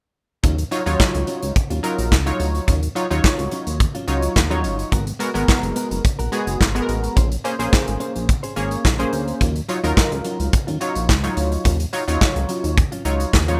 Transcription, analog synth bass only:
0.44 0.64 D#2 loud
0.87 0.96 D#2 medium
1.15 1.24 C#2 medium
1.43 1.52 C#2 medium
1.71 1.80 D#2 medium
1.99 2.13 A#1 medium
2.12 2.32 C#2 medium
2.40 2.60 D2 loud
2.68 2.88 D#2 loud
3.11 3.21 D#2 medium
3.39 3.49 C#2 medium
3.67 3.87 D#2 medium
4.08 4.29 C#2 medium
4.36 4.66 D#2 medium
4.64 4.85 G1 medium
4.92 5.13 G#1 loud
5.35 5.45 G#1 medium
5.63 5.73 F#1 medium
5.91 6.01 F#1 medium
6.19 6.29 A#1 medium
6.47 6.57 F#1 medium
6.61 6.81 G#1 medium
6.89 7.09 A1 medium
7.17 7.37 A#1 loud
7.59 7.69 A#1 medium
7.88 7.97 G#1 medium
8.16 8.36 A#1 medium
8.57 8.77 G#1 medium
8.85 9.05 A#1 medium
9.13 9.33 D2 medium
9.41 9.61 D#2 loud
9.84 9.93 D#2 loud
10.12 10.21 C#2 medium
10.40 10.49 C#2 medium
10.68 10.78 D#2 medium
10.96 11.10 A#1 medium
11.09 11.29 C#2 medium
11.37 11.58 D2 loud
11.65 11.86 D#2 loud
12.08 12.18 D#2 medium
12.36 12.46 C#2 medium
12.64 12.84 D#2 medium
13.05 13.26 C#2 medium
13.34 13.59 D#2 loud

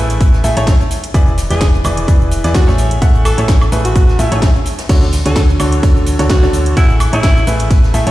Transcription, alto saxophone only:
1.51 1.68 G#4 medium
2.55 2.73 F#4 loud
3.25 3.44 A4 medium
3.85 4.50 F#4 medium
5.26 5.43 A4 medium
6.30 6.48 F#4 loud
6.77 6.95 E4 medium
7.13 7.47 E4 loud

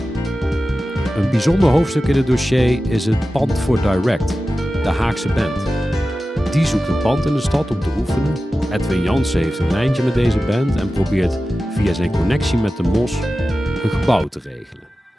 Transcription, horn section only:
0.15 0.26 C4 medium
0.15 0.26 E4 medium
0.15 0.26 G4 medium
0.15 0.26 A#4 medium
0.96 1.07 C4 medium
0.96 1.07 E4 medium
0.96 1.07 G4 medium
0.96 1.07 A#4 medium
1.33 1.50 C4 medium
1.33 1.50 E4 medium
1.33 1.50 G4 medium
1.33 1.51 A#4 medium
1.60 1.85 C4 loud
1.60 1.85 E4 medium
1.60 1.86 G4 medium
1.60 1.86 A4 loud
2.31 2.42 C4 medium
2.31 2.42 E4 medium
2.31 2.42 G4 medium
2.31 2.42 A4 medium
3.12 3.23 C4 medium
3.12 3.23 E4 medium
3.12 3.23 G4 medium
3.12 3.24 A4 medium
3.49 3.67 A#3 medium
3.49 3.67 E4 medium
3.49 3.67 G4 medium
3.49 3.67 A4 medium
3.76 4.02 A#3 medium
3.76 4.02 E4 medium
3.76 4.02 G4 medium
3.76 4.02 A4 loud
4.47 4.58 A#3 medium
4.47 4.58 E4 medium
4.47 4.58 G4 medium
4.47 4.59 A4 medium
5.28 5.40 A#3 medium
5.28 5.40 E4 medium
5.28 5.40 G4 medium
5.28 5.40 A4 medium
5.66 5.83 D4 medium
5.66 5.83 F4 medium
5.66 5.83 G4 medium
5.66 5.83 B4 medium
5.92 6.18 D4 loud
5.92 6.18 F4 loud
5.92 6.18 G4 medium
5.92 6.18 B4 loud
6.63 6.74 D4 medium
6.63 6.74 F4 medium
6.63 6.75 G4 medium
6.63 6.75 B4 medium
7.44 7.56 D4 medium
7.44 7.56 F4 medium
7.44 7.56 G4 medium
7.44 7.56 B4 medium
7.81 7.99 D4 medium
7.81 7.99 F4 medium
7.81 7.99 G4 medium
7.81 7.99 B4 medium
8.08 8.34 C4 loud
8.08 8.34 E4 medium
8.08 8.34 G4 medium
8.08 8.34 A#4 loud
8.79 8.91 C4 medium
8.79 8.91 E4 medium
8.79 8.91 G4 medium
8.79 8.91 A#4 medium
9.60 9.72 C4 medium
9.60 9.72 E4 medium
9.60 9.72 G4 medium
9.60 9.72 A#4 medium
9.97 10.15 C4 medium
9.97 10.15 E4 medium
9.97 10.15 G4 medium
9.97 10.15 A#4 loud
10.25 10.50 C4 loud
10.25 10.50 E4 medium
10.25 10.50 G4 medium
10.25 10.50 A4 loud
10.95 11.07 C4 medium
10.95 11.07 E4 medium
10.95 11.07 G4 medium
10.95 11.07 A4 medium
11.77 11.88 C4 medium
11.77 11.88 E4 medium
11.77 11.88 G4 medium
11.77 11.88 A4 medium
12.14 12.31 A#3 medium
12.14 12.31 E4 medium
12.14 12.31 G4 medium
12.14 12.32 A4 medium
12.41 12.66 A#3 loud
12.41 12.66 E4 medium
12.41 12.66 G4 medium
12.41 12.67 A4 loud
13.12 13.23 A#3 medium
13.12 13.23 E4 medium
13.12 13.23 G4 medium
13.12 13.23 A4 medium
13.93 14.04 A#3 medium
13.93 14.04 E4 medium
13.93 14.04 G4 medium
13.93 14.04 A4 medium

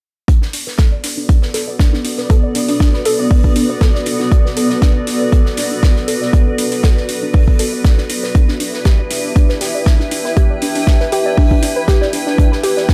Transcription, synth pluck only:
0.28 0.35 D4 medium
0.42 0.47 D4 medium
0.53 0.57 D4 medium
0.67 0.70 B4 medium
0.79 0.88 A4 loud
0.92 1.01 D5 medium
1.04 1.10 D4 medium
1.17 1.23 D4 medium
1.29 1.33 D4 medium
1.42 1.46 B4 medium
1.54 1.64 A4 loud
1.68 1.76 D5 medium
1.79 1.86 D4 medium
1.93 1.99 D4 medium
2.05 2.09 D4 medium
2.18 2.22 B4 medium
2.30 2.40 A4 loud
2.43 2.52 D5 medium
2.55 2.62 D4 medium
2.69 2.74 D4 medium
2.80 2.84 D4 medium
2.94 2.97 B4 medium
3.06 3.15 A4 loud
3.19 3.28 D5 medium
3.31 3.37 D4 medium
3.44 3.50 D4 medium
3.56 3.60 D4 medium
3.69 3.73 B4 medium
3.81 3.91 A4 loud
3.95 4.03 D5 medium
4.06 4.13 D4 medium
4.20 4.26 D4 medium
4.32 4.36 D4 medium
4.45 4.48 B4 medium
4.57 4.67 A4 medium
4.70 4.79 D5 medium
4.82 4.89 D4 medium
4.95 5.01 D4 medium
5.07 5.11 D4 medium
5.21 5.24 B4 medium
5.32 5.42 A4 medium
5.46 5.54 D5 medium
5.58 5.64 D4 medium
5.71 5.77 D4 medium
5.83 5.87 D4 medium
5.96 6.00 B4 medium
6.08 6.18 A4 loud
6.21 6.30 D5 medium
6.33 6.40 D4 medium
6.47 6.52 D4 medium
6.58 6.62 D4 medium
6.72 6.75 B4 medium
6.84 6.93 A4 loud
6.97 7.06 D5 medium
7.09 7.15 D4 medium
7.22 7.28 D4 medium
7.34 7.38 D4 medium
7.48 7.51 B4 medium
7.59 7.69 A4 loud
7.73 7.81 D5 medium
7.84 7.91 D4 medium
7.98 8.04 D4 medium
8.10 8.14 D4 medium
8.23 8.27 B4 medium
8.35 8.41 D4 medium
8.48 8.54 D4 medium
8.60 8.64 D4 medium
8.74 8.77 B4 medium
8.85 8.95 G4 loud
8.99 9.07 D5 medium
9.11 9.17 D4 medium
9.24 9.30 D4 medium
9.36 9.40 D4 medium
9.49 9.53 B4 medium
9.61 9.71 G4 medium
9.74 9.83 D5 medium
9.86 9.93 D4 medium
10.00 10.05 D4 medium
10.12 10.15 D4 medium
10.25 10.28 B4 medium
10.37 10.46 G4 loud
10.50 10.59 D5 medium
10.62 10.68 D4 medium
10.75 10.81 D4 medium
10.87 10.91 D4 medium
11.01 11.04 B4 medium
11.12 11.22 G4 loud
11.26 11.34 D5 medium
11.37 11.44 D4 medium
11.51 11.57 D4 medium
11.63 11.67 D4 medium
11.76 11.80 B4 medium
11.88 11.98 G4 loud
12.01 12.10 D5 medium
12.13 12.20 D4 medium
12.27 12.32 D4 medium
12.38 12.42 D4 medium
12.52 12.55 B4 medium
12.63 12.73 G4 loud
12.77 12.85 D5 medium
12.89 12.94 D4 medium

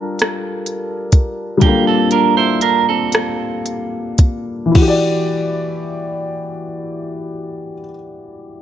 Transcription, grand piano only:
0.00 1.55 G3 medium
0.00 1.57 D4 medium
0.00 1.58 F4 medium
0.00 1.59 A4 medium
0.00 1.61 A#4 medium
1.57 4.69 G3 medium
1.57 4.71 D4 medium
1.63 4.72 F4 soft
1.63 4.73 A4 soft
1.68 4.75 A#3 medium
4.66 7.73 E3 medium
4.71 7.78 E4 medium
4.77 7.84 F#4 medium
4.82 7.89 G4 medium
4.88 7.95 D5 medium

